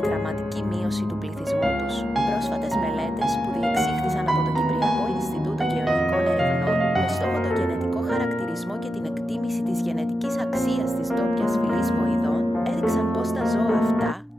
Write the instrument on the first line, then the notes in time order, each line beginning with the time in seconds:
grand piano
Already playing: C#2 G#3 C#5
0.03 G#2 G#4
0.29 C#4
0.56 G#2
0.84 G#3
1.09 G#2
1.36 C#4
1.47 C#5
1.62 C#2 F5
1.90 A#3
2.16 C#3 G#5
2.44 C#4
2.71 C#2 A#5
2.97 A#3
3.21 C#3 G#5
3.50 C#4
3.63 F5
3.76 D#2 F#5
4.03 F#3
4.28 D#3 B5
4.55 B3 A#5
4.82 D#2 G#5
5.08 F#3
5.35 D#3
5.60 B3 F#5
5.87 F2 D#5
6.13 F3 C#5
6.26 D#5
6.39 C3 F5
6.67 A3 D#5
6.80 F5
6.95 F#2 F#5
7.09 D#5
7.24 A#3 F#4 C5
7.36 A#4
7.50 F2 A4
7.80 C4 F4
8.09 A#2 A#4
8.40 F3
8.73 A#3
9.03 C#4
9.34 A#3
9.65 F3
9.95 A#3
10.24 C#4
10.53 A#1 C4
10.82 F4 A#4 C#5
11.10 A#3 F4 A#4 C#5
11.40 G#3 F4 A#4 C#5
11.69 F2 A#3
11.99 F4 A#4 C#5
12.28 F4 A#4 C#5
12.55 F3 F4 A#4 C#5
12.83 F2 A3
13.14 F#4 C5 D#5
13.41 A#3 F#4 C5 D#5
13.69 A3 F#4 C5 D#5
13.99 A#1 A#3